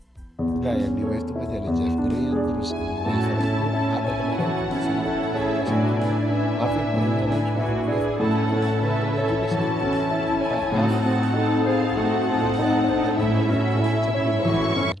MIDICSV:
0, 0, Header, 1, 6, 480
1, 0, Start_track
1, 0, Key_signature, 3, "major"
1, 0, Tempo, 641711
1, 302, Time_signature, 4, 2, 24, 8
1, 1736, Tempo, 723764
1, 2216, Tempo, 660066
1, 3656, Tempo, 633580
1, 6056, Tempo, 652174
1, 7016, Tempo, 614125
1, 10376, Tempo, 641026
1, 11218, End_track
2, 0, Start_track
2, 0, Title_t, "Violin section"
2, 0, Program_c, 0, 48
2, 1970, Note_on_c, 0, 80, 54
2, 2194, Note_off_c, 0, 80, 0
2, 2198, Note_on_c, 0, 81, 53
2, 2925, Note_on_c, 0, 80, 53
2, 2933, Note_off_c, 0, 81, 0
2, 3164, Note_on_c, 0, 78, 54
2, 3168, Note_off_c, 0, 80, 0
2, 3891, Note_off_c, 0, 78, 0
2, 3893, Note_on_c, 0, 76, 46
2, 4136, Note_off_c, 0, 76, 0
2, 4138, Note_on_c, 0, 74, 45
2, 4609, Note_off_c, 0, 74, 0
2, 4629, Note_on_c, 0, 76, 54
2, 5588, Note_off_c, 0, 76, 0
2, 6060, Note_on_c, 0, 78, 51
2, 6499, Note_off_c, 0, 78, 0
2, 6530, Note_on_c, 0, 76, 53
2, 7015, Note_on_c, 0, 81, 64
2, 7019, Note_off_c, 0, 76, 0
2, 7722, Note_on_c, 0, 80, 54
2, 7734, Note_off_c, 0, 81, 0
2, 7974, Note_off_c, 0, 80, 0
2, 7985, Note_on_c, 0, 78, 53
2, 8705, Note_on_c, 0, 77, 57
2, 8709, Note_off_c, 0, 78, 0
2, 8942, Note_off_c, 0, 77, 0
2, 8947, Note_on_c, 0, 78, 66
2, 9892, Note_on_c, 0, 76, 68
2, 9898, Note_off_c, 0, 78, 0
2, 10852, Note_off_c, 0, 76, 0
2, 10861, Note_on_c, 0, 85, 79
2, 11218, Note_off_c, 0, 85, 0
2, 11218, End_track
3, 0, Start_track
3, 0, Title_t, "Violin section"
3, 0, Program_c, 1, 48
3, 2217, Note_on_c, 1, 69, 37
3, 2220, Note_on_c, 1, 81, 36
3, 2446, Note_off_c, 1, 81, 0
3, 2450, Note_off_c, 1, 69, 0
3, 2454, Note_on_c, 1, 81, 34
3, 2458, Note_on_c, 1, 69, 34
3, 2689, Note_off_c, 1, 69, 0
3, 2691, Note_off_c, 1, 81, 0
3, 2697, Note_on_c, 1, 69, 35
3, 2699, Note_on_c, 1, 81, 32
3, 2932, Note_off_c, 1, 69, 0
3, 2933, Note_off_c, 1, 81, 0
3, 2941, Note_on_c, 1, 69, 33
3, 2942, Note_on_c, 1, 81, 31
3, 3172, Note_off_c, 1, 81, 0
3, 3174, Note_off_c, 1, 69, 0
3, 3180, Note_on_c, 1, 81, 34
3, 3182, Note_on_c, 1, 69, 35
3, 3410, Note_off_c, 1, 69, 0
3, 3413, Note_off_c, 1, 81, 0
3, 3419, Note_on_c, 1, 69, 33
3, 3424, Note_on_c, 1, 81, 32
3, 3643, Note_off_c, 1, 81, 0
3, 3647, Note_off_c, 1, 69, 0
3, 3651, Note_on_c, 1, 81, 31
3, 3655, Note_on_c, 1, 69, 32
3, 3882, Note_off_c, 1, 69, 0
3, 3886, Note_off_c, 1, 81, 0
3, 3891, Note_on_c, 1, 69, 31
3, 3895, Note_on_c, 1, 81, 37
3, 4128, Note_on_c, 1, 71, 36
3, 4130, Note_off_c, 1, 69, 0
3, 4132, Note_off_c, 1, 81, 0
3, 4134, Note_on_c, 1, 80, 37
3, 4362, Note_off_c, 1, 80, 0
3, 4367, Note_off_c, 1, 71, 0
3, 4371, Note_on_c, 1, 80, 36
3, 4375, Note_on_c, 1, 71, 35
3, 4596, Note_off_c, 1, 71, 0
3, 4601, Note_off_c, 1, 80, 0
3, 4605, Note_on_c, 1, 71, 36
3, 4610, Note_on_c, 1, 80, 36
3, 4843, Note_off_c, 1, 80, 0
3, 4844, Note_off_c, 1, 71, 0
3, 4852, Note_on_c, 1, 80, 31
3, 4853, Note_on_c, 1, 71, 33
3, 5092, Note_off_c, 1, 71, 0
3, 5095, Note_off_c, 1, 80, 0
3, 5102, Note_on_c, 1, 71, 37
3, 5106, Note_on_c, 1, 80, 38
3, 5340, Note_off_c, 1, 71, 0
3, 5342, Note_off_c, 1, 80, 0
3, 5348, Note_on_c, 1, 71, 33
3, 5350, Note_on_c, 1, 80, 33
3, 5570, Note_off_c, 1, 80, 0
3, 5574, Note_off_c, 1, 71, 0
3, 5579, Note_on_c, 1, 80, 33
3, 5583, Note_on_c, 1, 71, 36
3, 5805, Note_off_c, 1, 80, 0
3, 5809, Note_off_c, 1, 71, 0
3, 5814, Note_on_c, 1, 80, 35
3, 5818, Note_on_c, 1, 71, 37
3, 6049, Note_off_c, 1, 80, 0
3, 6051, Note_off_c, 1, 71, 0
3, 6054, Note_on_c, 1, 81, 37
3, 6058, Note_on_c, 1, 69, 37
3, 6278, Note_off_c, 1, 81, 0
3, 6281, Note_off_c, 1, 69, 0
3, 6287, Note_on_c, 1, 81, 39
3, 6290, Note_on_c, 1, 69, 39
3, 6518, Note_off_c, 1, 69, 0
3, 6520, Note_off_c, 1, 81, 0
3, 6526, Note_on_c, 1, 69, 40
3, 6530, Note_on_c, 1, 81, 35
3, 6750, Note_off_c, 1, 81, 0
3, 6756, Note_off_c, 1, 69, 0
3, 6759, Note_on_c, 1, 81, 34
3, 6765, Note_on_c, 1, 69, 33
3, 6990, Note_off_c, 1, 81, 0
3, 6991, Note_off_c, 1, 69, 0
3, 6999, Note_on_c, 1, 81, 42
3, 7000, Note_on_c, 1, 69, 37
3, 7239, Note_off_c, 1, 81, 0
3, 7240, Note_off_c, 1, 69, 0
3, 7249, Note_on_c, 1, 81, 39
3, 7250, Note_on_c, 1, 69, 36
3, 7478, Note_off_c, 1, 69, 0
3, 7479, Note_off_c, 1, 81, 0
3, 7488, Note_on_c, 1, 69, 38
3, 7488, Note_on_c, 1, 81, 37
3, 7715, Note_off_c, 1, 81, 0
3, 7716, Note_off_c, 1, 69, 0
3, 7724, Note_on_c, 1, 81, 39
3, 7726, Note_on_c, 1, 69, 42
3, 7960, Note_off_c, 1, 69, 0
3, 7965, Note_off_c, 1, 81, 0
3, 7969, Note_on_c, 1, 69, 41
3, 7975, Note_on_c, 1, 81, 43
3, 8199, Note_off_c, 1, 81, 0
3, 8201, Note_off_c, 1, 69, 0
3, 8208, Note_on_c, 1, 81, 44
3, 8210, Note_on_c, 1, 69, 41
3, 8453, Note_off_c, 1, 81, 0
3, 8454, Note_off_c, 1, 69, 0
3, 8465, Note_on_c, 1, 81, 42
3, 8467, Note_on_c, 1, 69, 41
3, 8700, Note_off_c, 1, 69, 0
3, 8701, Note_off_c, 1, 81, 0
3, 8709, Note_on_c, 1, 81, 39
3, 8710, Note_on_c, 1, 69, 34
3, 8939, Note_off_c, 1, 81, 0
3, 8941, Note_off_c, 1, 69, 0
3, 8948, Note_on_c, 1, 81, 45
3, 8950, Note_on_c, 1, 69, 47
3, 9178, Note_off_c, 1, 69, 0
3, 9178, Note_off_c, 1, 81, 0
3, 9187, Note_on_c, 1, 69, 39
3, 9188, Note_on_c, 1, 81, 40
3, 9423, Note_off_c, 1, 69, 0
3, 9423, Note_off_c, 1, 81, 0
3, 9438, Note_on_c, 1, 81, 43
3, 9441, Note_on_c, 1, 69, 41
3, 9664, Note_off_c, 1, 81, 0
3, 9666, Note_off_c, 1, 69, 0
3, 9673, Note_on_c, 1, 81, 42
3, 9677, Note_on_c, 1, 69, 43
3, 9897, Note_off_c, 1, 69, 0
3, 9899, Note_off_c, 1, 81, 0
3, 9906, Note_on_c, 1, 69, 43
3, 9906, Note_on_c, 1, 76, 47
3, 10129, Note_off_c, 1, 76, 0
3, 10131, Note_off_c, 1, 69, 0
3, 10138, Note_on_c, 1, 76, 47
3, 10140, Note_on_c, 1, 69, 43
3, 10363, Note_off_c, 1, 69, 0
3, 10364, Note_off_c, 1, 76, 0
3, 10373, Note_on_c, 1, 69, 41
3, 10373, Note_on_c, 1, 76, 45
3, 10617, Note_off_c, 1, 69, 0
3, 10617, Note_off_c, 1, 76, 0
3, 10626, Note_on_c, 1, 69, 42
3, 10627, Note_on_c, 1, 76, 38
3, 10870, Note_off_c, 1, 69, 0
3, 10870, Note_off_c, 1, 76, 0
3, 10879, Note_on_c, 1, 69, 44
3, 10880, Note_on_c, 1, 76, 47
3, 11099, Note_off_c, 1, 69, 0
3, 11102, Note_off_c, 1, 76, 0
3, 11108, Note_on_c, 1, 69, 45
3, 11111, Note_on_c, 1, 76, 43
3, 11218, Note_off_c, 1, 69, 0
3, 11218, Note_off_c, 1, 76, 0
3, 11218, End_track
4, 0, Start_track
4, 0, Title_t, "Cello section"
4, 0, Program_c, 2, 48
4, 2221, Note_on_c, 2, 66, 46
4, 2443, Note_off_c, 2, 66, 0
4, 2459, Note_on_c, 2, 64, 36
4, 2702, Note_off_c, 2, 64, 0
4, 2703, Note_on_c, 2, 61, 35
4, 2944, Note_off_c, 2, 61, 0
4, 2950, Note_on_c, 2, 64, 35
4, 3180, Note_off_c, 2, 64, 0
4, 3186, Note_on_c, 2, 66, 34
4, 3421, Note_off_c, 2, 66, 0
4, 3421, Note_on_c, 2, 64, 37
4, 3655, Note_on_c, 2, 69, 44
4, 3657, Note_off_c, 2, 64, 0
4, 3899, Note_off_c, 2, 69, 0
4, 3902, Note_on_c, 2, 68, 40
4, 4136, Note_on_c, 2, 66, 45
4, 4140, Note_off_c, 2, 68, 0
4, 4376, Note_off_c, 2, 66, 0
4, 4377, Note_on_c, 2, 64, 38
4, 4616, Note_on_c, 2, 61, 42
4, 4619, Note_off_c, 2, 64, 0
4, 4860, Note_off_c, 2, 61, 0
4, 4872, Note_on_c, 2, 62, 34
4, 5107, Note_on_c, 2, 64, 37
4, 5111, Note_off_c, 2, 62, 0
4, 5575, Note_off_c, 2, 64, 0
4, 5590, Note_on_c, 2, 66, 43
4, 5817, Note_off_c, 2, 66, 0
4, 5825, Note_on_c, 2, 68, 45
4, 6054, Note_on_c, 2, 69, 51
4, 6059, Note_off_c, 2, 68, 0
4, 6526, Note_off_c, 2, 69, 0
4, 6527, Note_on_c, 2, 71, 46
4, 6773, Note_off_c, 2, 71, 0
4, 6776, Note_on_c, 2, 69, 40
4, 7019, Note_off_c, 2, 69, 0
4, 7019, Note_on_c, 2, 66, 41
4, 7495, Note_off_c, 2, 66, 0
4, 7499, Note_on_c, 2, 64, 39
4, 7983, Note_off_c, 2, 64, 0
4, 7986, Note_on_c, 2, 66, 51
4, 8460, Note_off_c, 2, 66, 0
4, 8463, Note_on_c, 2, 69, 46
4, 8700, Note_on_c, 2, 68, 45
4, 8705, Note_off_c, 2, 69, 0
4, 8944, Note_off_c, 2, 68, 0
4, 8950, Note_on_c, 2, 66, 42
4, 9190, Note_off_c, 2, 66, 0
4, 9194, Note_on_c, 2, 65, 43
4, 9427, Note_on_c, 2, 63, 47
4, 9431, Note_off_c, 2, 65, 0
4, 9659, Note_off_c, 2, 63, 0
4, 9663, Note_on_c, 2, 62, 48
4, 9898, Note_off_c, 2, 62, 0
4, 9898, Note_on_c, 2, 64, 49
4, 10135, Note_off_c, 2, 64, 0
4, 10139, Note_on_c, 2, 66, 44
4, 10378, Note_on_c, 2, 64, 48
4, 10380, Note_off_c, 2, 66, 0
4, 10874, Note_off_c, 2, 64, 0
4, 10876, Note_on_c, 2, 66, 43
4, 11104, Note_on_c, 2, 64, 46
4, 11108, Note_off_c, 2, 66, 0
4, 11218, Note_off_c, 2, 64, 0
4, 11218, End_track
5, 0, Start_track
5, 0, Title_t, "Viola section"
5, 0, Program_c, 3, 48
5, 781, Note_on_c, 3, 73, 39
5, 783, Note_on_c, 3, 57, 35
5, 1125, Note_off_c, 3, 73, 0
5, 1126, Note_off_c, 3, 57, 0
5, 1731, Note_on_c, 3, 56, 37
5, 1739, Note_on_c, 3, 74, 42
5, 2097, Note_off_c, 3, 56, 0
5, 2101, Note_off_c, 3, 74, 0
5, 2214, Note_on_c, 3, 61, 37
5, 2215, Note_on_c, 3, 64, 34
5, 2442, Note_off_c, 3, 64, 0
5, 2444, Note_off_c, 3, 61, 0
5, 2450, Note_on_c, 3, 64, 34
5, 2453, Note_on_c, 3, 61, 34
5, 2689, Note_off_c, 3, 61, 0
5, 2689, Note_off_c, 3, 64, 0
5, 2697, Note_on_c, 3, 64, 31
5, 2698, Note_on_c, 3, 61, 35
5, 2930, Note_off_c, 3, 64, 0
5, 2932, Note_off_c, 3, 61, 0
5, 2939, Note_on_c, 3, 64, 32
5, 2941, Note_on_c, 3, 61, 34
5, 3175, Note_off_c, 3, 64, 0
5, 3176, Note_off_c, 3, 61, 0
5, 3189, Note_on_c, 3, 61, 31
5, 3189, Note_on_c, 3, 64, 33
5, 3408, Note_off_c, 3, 61, 0
5, 3408, Note_off_c, 3, 64, 0
5, 3416, Note_on_c, 3, 61, 28
5, 3416, Note_on_c, 3, 64, 28
5, 3650, Note_off_c, 3, 61, 0
5, 3650, Note_off_c, 3, 64, 0
5, 3658, Note_on_c, 3, 61, 35
5, 3659, Note_on_c, 3, 64, 32
5, 3896, Note_off_c, 3, 61, 0
5, 3896, Note_off_c, 3, 64, 0
5, 3906, Note_on_c, 3, 61, 35
5, 3909, Note_on_c, 3, 64, 33
5, 4134, Note_off_c, 3, 64, 0
5, 4137, Note_off_c, 3, 61, 0
5, 4143, Note_on_c, 3, 64, 38
5, 4145, Note_on_c, 3, 62, 41
5, 4375, Note_off_c, 3, 64, 0
5, 4376, Note_off_c, 3, 62, 0
5, 4386, Note_on_c, 3, 62, 34
5, 4389, Note_on_c, 3, 64, 33
5, 4602, Note_off_c, 3, 64, 0
5, 4603, Note_off_c, 3, 62, 0
5, 4611, Note_on_c, 3, 64, 34
5, 4612, Note_on_c, 3, 62, 32
5, 4853, Note_off_c, 3, 62, 0
5, 4853, Note_off_c, 3, 64, 0
5, 4867, Note_on_c, 3, 64, 36
5, 4868, Note_on_c, 3, 62, 33
5, 5097, Note_off_c, 3, 62, 0
5, 5103, Note_off_c, 3, 64, 0
5, 5106, Note_on_c, 3, 62, 33
5, 5111, Note_on_c, 3, 64, 34
5, 5342, Note_off_c, 3, 62, 0
5, 5342, Note_off_c, 3, 64, 0
5, 5350, Note_on_c, 3, 62, 32
5, 5351, Note_on_c, 3, 64, 31
5, 5576, Note_off_c, 3, 64, 0
5, 5580, Note_off_c, 3, 62, 0
5, 5585, Note_on_c, 3, 64, 37
5, 5589, Note_on_c, 3, 62, 34
5, 5797, Note_off_c, 3, 62, 0
5, 5801, Note_off_c, 3, 64, 0
5, 5806, Note_on_c, 3, 62, 31
5, 5810, Note_on_c, 3, 64, 34
5, 6045, Note_off_c, 3, 62, 0
5, 6047, Note_off_c, 3, 64, 0
5, 6056, Note_on_c, 3, 64, 46
5, 6058, Note_on_c, 3, 61, 44
5, 6269, Note_off_c, 3, 61, 0
5, 6273, Note_off_c, 3, 64, 0
5, 6278, Note_on_c, 3, 61, 38
5, 6282, Note_on_c, 3, 64, 38
5, 6516, Note_off_c, 3, 61, 0
5, 6518, Note_off_c, 3, 64, 0
5, 6530, Note_on_c, 3, 64, 35
5, 6534, Note_on_c, 3, 61, 39
5, 6759, Note_off_c, 3, 61, 0
5, 6767, Note_off_c, 3, 64, 0
5, 6768, Note_on_c, 3, 61, 38
5, 6776, Note_on_c, 3, 64, 35
5, 7003, Note_off_c, 3, 61, 0
5, 7004, Note_off_c, 3, 64, 0
5, 7012, Note_on_c, 3, 61, 39
5, 7012, Note_on_c, 3, 64, 40
5, 7248, Note_off_c, 3, 64, 0
5, 7250, Note_off_c, 3, 61, 0
5, 7258, Note_on_c, 3, 61, 35
5, 7258, Note_on_c, 3, 64, 36
5, 7478, Note_off_c, 3, 61, 0
5, 7481, Note_off_c, 3, 64, 0
5, 7487, Note_on_c, 3, 61, 42
5, 7491, Note_on_c, 3, 64, 43
5, 7727, Note_off_c, 3, 61, 0
5, 7729, Note_off_c, 3, 64, 0
5, 7746, Note_on_c, 3, 61, 36
5, 7746, Note_on_c, 3, 64, 35
5, 7981, Note_off_c, 3, 61, 0
5, 7981, Note_off_c, 3, 64, 0
5, 7981, Note_on_c, 3, 60, 45
5, 7981, Note_on_c, 3, 63, 48
5, 8216, Note_off_c, 3, 60, 0
5, 8220, Note_off_c, 3, 63, 0
5, 8225, Note_on_c, 3, 60, 36
5, 8229, Note_on_c, 3, 63, 40
5, 8461, Note_off_c, 3, 63, 0
5, 8462, Note_off_c, 3, 60, 0
5, 8470, Note_on_c, 3, 63, 43
5, 8475, Note_on_c, 3, 60, 40
5, 8695, Note_off_c, 3, 63, 0
5, 8698, Note_off_c, 3, 60, 0
5, 8704, Note_on_c, 3, 63, 40
5, 8707, Note_on_c, 3, 60, 40
5, 8941, Note_off_c, 3, 60, 0
5, 8941, Note_off_c, 3, 63, 0
5, 8950, Note_on_c, 3, 60, 45
5, 8957, Note_on_c, 3, 63, 42
5, 9186, Note_off_c, 3, 60, 0
5, 9189, Note_off_c, 3, 63, 0
5, 9197, Note_on_c, 3, 63, 36
5, 9199, Note_on_c, 3, 60, 35
5, 9428, Note_off_c, 3, 63, 0
5, 9429, Note_off_c, 3, 60, 0
5, 9439, Note_on_c, 3, 60, 43
5, 9446, Note_on_c, 3, 63, 42
5, 9662, Note_off_c, 3, 63, 0
5, 9665, Note_off_c, 3, 60, 0
5, 9671, Note_on_c, 3, 63, 42
5, 9674, Note_on_c, 3, 60, 38
5, 9898, Note_off_c, 3, 63, 0
5, 9899, Note_off_c, 3, 60, 0
5, 9903, Note_on_c, 3, 61, 48
5, 9908, Note_on_c, 3, 64, 46
5, 10126, Note_off_c, 3, 64, 0
5, 10133, Note_off_c, 3, 61, 0
5, 10136, Note_on_c, 3, 64, 42
5, 10142, Note_on_c, 3, 61, 44
5, 10373, Note_off_c, 3, 61, 0
5, 10374, Note_off_c, 3, 64, 0
5, 10382, Note_on_c, 3, 61, 43
5, 10382, Note_on_c, 3, 64, 41
5, 10608, Note_off_c, 3, 61, 0
5, 10610, Note_off_c, 3, 64, 0
5, 10617, Note_on_c, 3, 61, 43
5, 10619, Note_on_c, 3, 64, 44
5, 10861, Note_off_c, 3, 61, 0
5, 10862, Note_off_c, 3, 64, 0
5, 10870, Note_on_c, 3, 61, 45
5, 10871, Note_on_c, 3, 64, 47
5, 11096, Note_off_c, 3, 61, 0
5, 11096, Note_off_c, 3, 64, 0
5, 11105, Note_on_c, 3, 61, 41
5, 11105, Note_on_c, 3, 64, 37
5, 11218, Note_off_c, 3, 61, 0
5, 11218, Note_off_c, 3, 64, 0
5, 11218, End_track
6, 0, Start_track
6, 0, Title_t, "Grand piano"
6, 0, Program_c, 4, 0
6, 289, Note_on_c, 4, 40, 37
6, 446, Control_c, 4, 64, 127
6, 540, Note_on_c, 4, 61, 29
6, 772, Note_on_c, 4, 69, 28
6, 920, Note_off_c, 4, 61, 0
6, 1014, Note_on_c, 4, 64, 35
6, 1146, Note_off_c, 4, 69, 0
6, 1209, Note_off_c, 4, 40, 0
6, 1244, Note_off_c, 4, 64, 0
6, 1250, Note_on_c, 4, 40, 43
6, 1256, Control_c, 4, 64, 0
6, 1360, Control_c, 4, 64, 127
6, 1483, Note_on_c, 4, 62, 39
6, 1738, Note_on_c, 4, 68, 37
6, 1880, Note_off_c, 4, 62, 0
6, 1991, Note_on_c, 4, 64, 34
6, 2127, Note_off_c, 4, 68, 0
6, 2192, Note_off_c, 4, 40, 0
6, 2222, Note_off_c, 4, 64, 0
6, 2227, Note_on_c, 4, 45, 41
6, 2230, Control_c, 4, 64, 0
6, 2353, Control_c, 4, 64, 127
6, 2470, Note_on_c, 4, 61, 33
6, 2716, Note_on_c, 4, 64, 31
6, 2853, Note_off_c, 4, 61, 0
6, 2944, Note_on_c, 4, 73, 36
6, 3094, Note_off_c, 4, 64, 0
6, 3159, Note_off_c, 4, 45, 0
6, 3191, Note_on_c, 4, 52, 33
6, 3324, Note_off_c, 4, 73, 0
6, 3430, Note_on_c, 4, 61, 32
6, 3566, Note_off_c, 4, 52, 0
6, 3679, Note_on_c, 4, 64, 40
6, 3808, Note_off_c, 4, 61, 0
6, 3905, Note_on_c, 4, 73, 36
6, 4055, Note_off_c, 4, 64, 0
6, 4142, Note_off_c, 4, 73, 0
6, 4149, Note_on_c, 4, 45, 47
6, 4153, Control_c, 4, 64, 0
6, 4284, Control_c, 4, 64, 127
6, 4368, Note_on_c, 4, 62, 32
6, 4611, Note_on_c, 4, 64, 30
6, 4759, Note_off_c, 4, 62, 0
6, 4854, Note_on_c, 4, 74, 35
6, 5004, Note_off_c, 4, 64, 0
6, 5082, Note_off_c, 4, 45, 0
6, 5104, Note_on_c, 4, 45, 38
6, 5247, Note_off_c, 4, 74, 0
6, 5348, Note_on_c, 4, 62, 32
6, 5578, Note_on_c, 4, 64, 41
6, 5725, Note_off_c, 4, 62, 0
6, 5817, Note_on_c, 4, 74, 41
6, 5958, Note_off_c, 4, 64, 0
6, 6027, Note_off_c, 4, 45, 0
6, 6055, Note_off_c, 4, 74, 0
6, 6057, Note_on_c, 4, 45, 48
6, 6069, Control_c, 4, 64, 0
6, 6169, Control_c, 4, 64, 127
6, 6296, Note_on_c, 4, 61, 34
6, 6522, Note_on_c, 4, 64, 33
6, 6675, Note_off_c, 4, 61, 0
6, 6781, Note_on_c, 4, 73, 40
6, 6919, Note_off_c, 4, 64, 0
6, 6988, Note_off_c, 4, 45, 0
6, 7028, Note_on_c, 4, 52, 37
6, 7167, Note_off_c, 4, 73, 0
6, 7270, Note_on_c, 4, 61, 34
6, 7404, Note_off_c, 4, 52, 0
6, 7496, Note_on_c, 4, 64, 42
6, 7644, Note_off_c, 4, 61, 0
6, 7727, Note_on_c, 4, 73, 41
6, 7883, Note_off_c, 4, 64, 0
6, 7972, Note_on_c, 4, 45, 50
6, 7976, Note_off_c, 4, 73, 0
6, 7996, Control_c, 4, 64, 0
6, 8135, Control_c, 4, 64, 127
6, 8225, Note_on_c, 4, 60, 41
6, 8452, Note_on_c, 4, 63, 40
6, 8611, Note_off_c, 4, 60, 0
6, 8700, Note_on_c, 4, 72, 43
6, 8844, Note_off_c, 4, 63, 0
6, 8914, Note_off_c, 4, 45, 0
6, 8947, Note_on_c, 4, 57, 40
6, 9089, Note_off_c, 4, 72, 0
6, 9198, Note_on_c, 4, 60, 42
6, 9333, Note_off_c, 4, 57, 0
6, 9428, Note_on_c, 4, 63, 50
6, 9575, Note_off_c, 4, 60, 0
6, 9661, Note_on_c, 4, 72, 46
6, 9805, Note_off_c, 4, 63, 0
6, 9897, Note_off_c, 4, 72, 0
6, 9897, Note_on_c, 4, 45, 49
6, 9913, Control_c, 4, 64, 0
6, 10038, Control_c, 4, 64, 127
6, 10139, Note_on_c, 4, 61, 38
6, 10370, Note_on_c, 4, 64, 41
6, 10525, Note_off_c, 4, 61, 0
6, 10633, Note_on_c, 4, 73, 41
6, 10772, Note_off_c, 4, 64, 0
6, 10844, Note_off_c, 4, 45, 0
6, 10865, Note_on_c, 4, 52, 39
6, 11020, Note_off_c, 4, 73, 0
6, 11101, Note_on_c, 4, 61, 44
6, 11218, Note_off_c, 4, 52, 0
6, 11218, Note_off_c, 4, 61, 0
6, 11218, End_track
0, 0, End_of_file